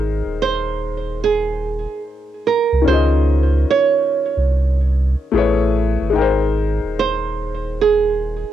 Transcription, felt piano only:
Already playing: G#3 D#4 A#4 C5 G5
2.82 D#3 C#4
2.87 F4 G#4
2.93 D#5
5.32 A3 E4 G#4
5.36 B4 C#5
6.10 G#3 D#4
6.15 A#4 G5
6.21 C5

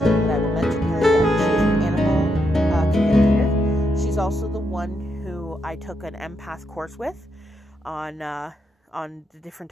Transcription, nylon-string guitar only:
0.05 A3 C#4 G#4 B4
0.62 C#4 G#4 B4
0.82 E3
1.01 C#4 G#4 B4
1.39 F#3 C#4 D#4
1.59 G#2
1.97 F#3 C#4 D#4
2.35 D#3
2.55 F#3 C#4 D#4
2.93 G#3 B3 E4
3.10 C#3 G#3
3.14 B3 E4

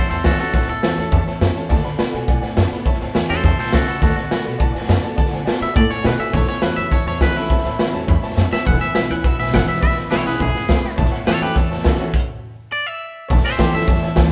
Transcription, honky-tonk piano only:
0.11 C#5 E5 A5
0.24 C#5 E5 A5
0.39 C#5 E5 F#5
0.53 C#5 E5 A5
0.68 C#5 E5 F#5
0.82 C#5 E5 A5
0.96 C#5 E5 A5
1.11 C#5 E5 A5
1.26 C#5 E5 A5
1.41 C#5 E5 A5
1.55 C#5 E5 A5
1.69 D5 F#5 A5
1.83 D5 F#5 B5
1.98 D5 F#5 B5
2.13 D5 F#5 G#5
2.28 D5 F#5 G#5
2.41 D5 F#5 G#5
2.57 D5 F#5 A5
2.71 D5 F#5 B5
2.85 C#5 E5 A5
3.00 C#5 E5 A5
3.14 C#5 E5 G#5
3.29 C#5 E5 A5
3.44 C#5 E5 A5
3.58 C#5 A5
3.72 C#5 E5 A5
3.87 C#5 E5 B5
4.01 D5 F#5 A5
4.16 D5 F#5 A5
4.31 D5 F#5 B5
4.45 D5 F#5 B5
4.58 D5 F#5 A5
4.72 D5 F#5 G#5
4.88 D5 F#5 A5
5.02 D5 F#5 A5
5.16 D5 F#5 A5
5.31 D5 F#5 G#5
5.45 D5 F#5 A5
5.61 D5 F#5 B5
5.74 D5 F#5 A5
5.89 D5 F#5 G#5
6.03 D5 F#5 G#5
6.18 D5 F#5 G#5
6.33 C#5 E5 A5
6.47 C#5 E5 G#5
6.62 C#5 E5 A5
6.77 C#5 E5 B5
6.91 C#5 E5 A5
7.05 C#5 E5 A5
7.21 C#5 E5 A5
7.34 C#5 E5 A5
7.49 C#5 E5 A5
7.63 C#5 E5 A5
7.78 C#5 E5 B5
7.92 C#5 E5 A5
8.07 C#5 E5 B5
8.22 C#5 E5 A5
8.36 C#5 E5 A5
8.51 C#5 E5 A5
8.65 B4 E5 G#5
8.79 B4 G#5
8.95 B4 E5 F#5
9.10 B4 E5 G#5
9.24 B4 E5 F#5
9.39 B4 E5 G#5
9.53 B4 E5 G#5
9.67 B4 E5 F#5
9.81 B4 E5 B5
9.96 B4 E5 B5
10.11 B4 E5 G#5
10.25 B4 E5 F#5
10.39 B4 E5 G#5
10.54 B4 E5 F#5
10.68 B4 E5 G#5
10.82 B4 E5 B5
10.96 C#5 E5 A5
11.10 C#5 E5 F#5
11.26 C#5 E5 A5
11.41 C#5 E5 A5
11.55 C#5 E5 A5
11.70 C#5 E5 A5
11.85 C#5 E5 F#5
11.99 C#5 E5 F#5
13.28 C#5 E5 A5
13.44 C#5 G#5
13.58 C#5 E5 A5
13.72 C#5 E5 A5
13.87 C#5 E5 A5
14.01 C#5 E5 A5
14.16 C#5 E5 A5

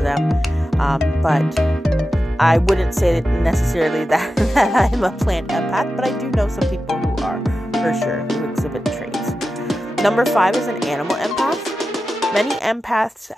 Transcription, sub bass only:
0.17 D#3
0.45 D#2
0.73 D#3
0.87 D#3
1.01 D#2
1.15 D#2
1.29 D#3
1.57 D#2
1.85 D#3
2.13 A#1
2.41 A#2
2.69 A#1
2.97 A#2
3.11 A#2
3.25 A#1
3.39 A#1
3.53 A#2

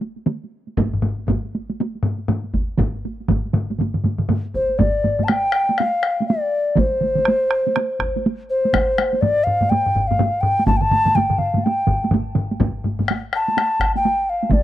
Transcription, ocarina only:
4.55 C5
4.78 D5
5.24 A5
5.30 G5
5.79 F5
6.28 D5
6.79 C5
8.50 C5
9.21 D5
9.44 F5
9.70 G5
10.07 F5
10.41 G5
10.67 A5
10.77 G5
10.81 A5
11.15 G5
11.38 F5
11.64 G5
13.35 A5
13.96 G5
14.30 F5
14.52 D5

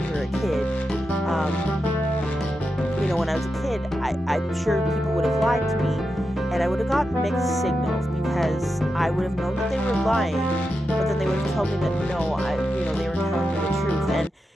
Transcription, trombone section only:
1.09 G3
1.47 G3
1.66 G3
1.84 A3
2.21 D3
2.59 C3
2.78 C3
4.67 A3
5.05 A3
7.14 B3
7.32 B3
7.87 A3
8.06 F3
9.58 A3
9.77 G3
10.15 C4
10.34 C4
10.90 A3
11.28 G3
11.46 F3
11.65 F3
13.16 G3
13.54 G3
14.08 D3 F3 A3

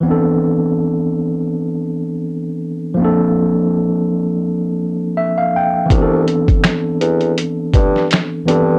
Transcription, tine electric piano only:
0.00 E3 B3
0.05 C4 D4
0.11 A4
2.94 F3 A#3
3.00 C4 D4
3.05 A4
5.17 E5
5.38 F5
5.56 G5
5.86 E3 B3
5.91 C4 D4
5.96 G4
6.02 A4
8.45 E3 B3 C4
8.49 D4 A4

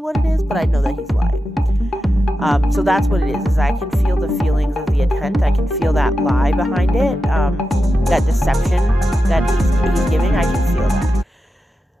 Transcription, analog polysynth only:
0.15 F3 A#3 D4
0.51 F3 A#3 D4
2.04 F3 A#3 D4
2.40 F3 A#3 D4
3.22 F3 A#3 D4
3.93 G3 A#3 D4
4.29 G3 A#3 D4
5.82 G3 A#3 D4
6.18 G3 A#3 D4
7.00 G3 A#3 D4
7.71 F3 G#3 C4
8.07 F3 G#3 C4
9.60 F3 G#3 C4
9.96 F3 G#3 C4
10.78 F3 G#3 C4

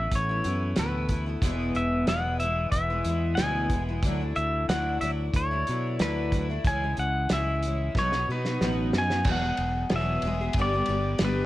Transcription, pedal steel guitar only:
Already playing: E5
0.15 C#5
0.79 B4
1.76 E5
2.08 F#5
2.40 E5
2.71 E5
3.35 G#5
4.36 E5
4.69 F#5
5.01 E5
5.36 C#5
6.02 B4
6.67 G#5
6.99 F#5
7.33 E5
7.98 C#5
8.31 B4
8.98 G#5
9.32 F#5
9.96 E5
10.62 D5
11.24 B4

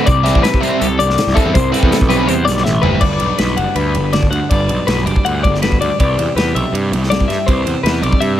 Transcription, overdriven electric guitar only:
0.24 C3 G3 C4 E4
0.61 C3 G3 C4 E4
1.35 C3 G3 C4 E4
1.73 C3 G3 C4 E4
2.09 C3 G3 C4 E4
2.83 C3 G3 C4 E4

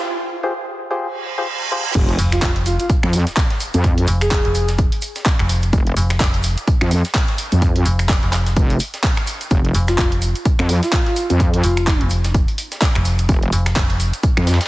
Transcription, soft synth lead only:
2.32 F4
2.66 F4
2.80 F4
4.21 G#4
9.88 F4
10.83 F4
11.06 F4
11.64 F4

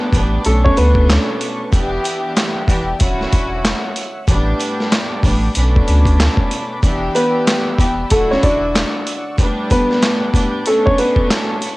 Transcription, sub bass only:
0.13 A1
0.46 B1
0.78 D2
1.73 E1
2.68 E1
3.01 D1
3.33 E1
4.28 A1
5.23 A1
5.56 B1
5.88 D2
6.83 E1
7.79 E1
8.12 D1
8.44 E1

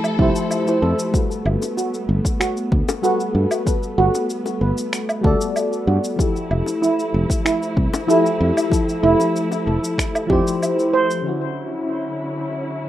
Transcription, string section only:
Already playing: F3 A3 E4 A4
1.14 B3
6.19 F3 A3 E4
11.25 D3 F#3 C#4 E4

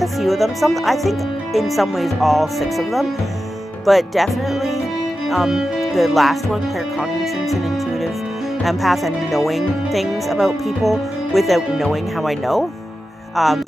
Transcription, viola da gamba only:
Already playing: B3
0.13 C#4
0.31 D4
0.50 E4
0.85 D4
1.02 C#4
1.40 E4
1.57 D4
1.94 C#4
2.11 B3
2.29 C#4
2.48 D4
2.64 E4
2.96 D4
3.00 C#4
3.17 A3
3.25 G3
3.32 A3
4.28 B3
4.45 C#4
4.63 D4
4.82 E4
5.17 D4
5.33 C#4
5.71 E4
5.89 D4
6.23 C#4
6.42 B3
6.60 C#4
6.77 D4
6.95 E4
7.32 D4
7.50 C#4
7.86 B3
8.02 A3
8.40 C#4
8.58 B3
8.77 C#4
8.95 D4
9.13 E4
9.22 F#4
9.27 E4
9.49 D4
9.67 C#4
9.85 D4
10.02 E4
10.20 D4
10.38 D4
10.56 C#4
10.75 B3
10.94 C#4
11.12 D4
11.29 E4
11.66 C#4
11.83 A3
13.47 C#4

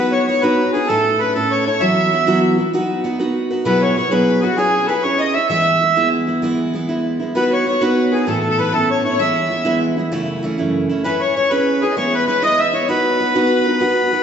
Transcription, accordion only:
Already playing: B4
0.12 C#5
0.28 C#5
0.41 B4
0.72 G#4
0.87 A4
1.19 B4
1.35 A4
1.51 C#5
1.66 C#5
1.80 E5
3.66 B4
3.83 C#5
3.98 C#5
4.12 B4
4.40 F#4 G#4
4.58 G#4
4.86 A4 B4
5.03 C#5
5.20 D#5
5.34 E5
5.49 E5
7.36 B4
7.53 C#5
7.68 C#5
7.82 B4
8.13 G#4
8.28 A4
8.39 A4
8.50 A4
8.59 B4
8.74 A4
8.91 C#5
9.05 C#5
9.21 E5
11.04 B4
11.20 C#5
11.36 C#5
11.50 B4
11.81 G#4
11.97 C#5
12.14 B4
12.27 B4
12.44 D#5
12.60 E5
12.74 C#5
12.89 B4

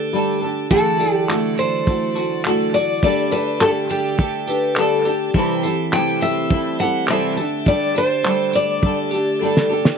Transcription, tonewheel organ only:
Already playing: D3 A3 G4 A4
0.71 F#3 E4
3.03 A3 G4
5.35 E3 C4 G4
7.37 D3 A3 A4

